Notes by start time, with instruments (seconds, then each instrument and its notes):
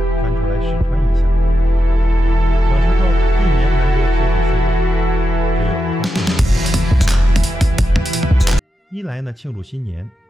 Already playing: 808-style bass E1, synth drone E3 E4 G4 B4
0.61 synth drone A4
0.81 808-style bass E1
1.97 synth drone F#4
6.04 snare
6.16 snare
6.27 snare
6.39 808-style bass E1, kick, closed hi-hat, mid tom, crash, impact
6.66 synth drone B4, closed hi-hat
6.73 synth drone G4, closed hi-hat, mid tom
6.91 808-style bass B1
7.01 808-style bass E1, mid tom, shaker
7.09 clap, closed hi-hat
7.36 closed hi-hat, mid tom
7.44 closed hi-hat
7.61 kick, closed hi-hat, mid tom
7.78 808-style bass E1, kick, closed hi-hat
7.96 mid tom
8.06 closed hi-hat
8.13 closed hi-hat
8.23 mid tom
8.31 808-style bass B1
8.40 808-style bass E1, shaker
8.48 clap, closed hi-hat
8.53 mid tom